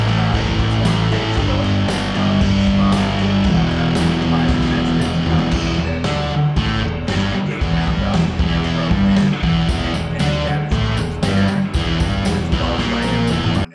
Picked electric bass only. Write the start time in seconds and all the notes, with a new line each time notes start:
0.06 A1
0.32 F#1
0.59 A1
0.84 A1
1.09 G#1
1.37 G1
1.61 G1
1.87 G1
2.15 G1
2.41 G1
2.67 G1
2.92 G1
3.18 G1
3.45 E1
3.71 E1
3.97 E1
4.23 E1
4.49 D2
4.74 E1
5.01 E1
5.27 E1
5.52 E1
5.79 E1
6.05 D2
6.30 muted picked electric bass stroke
6.57 A1
6.82 E1
7.09 G1
7.36 muted picked electric bass stroke
7.61 E1
7.87 G1
8.13 E1
8.39 E1
8.91 G1
9.18 muted picked electric bass stroke
9.43 E1
9.68 E1
9.94 E1
10.20 D2
10.46 muted picked electric bass stroke
10.71 A1
10.97 E1
11.22 G1
11.49 muted picked electric bass stroke
11.75 E1
12.00 G1
12.26 E1
12.51 E1
12.78 A#1
13.30 E1
13.55 G1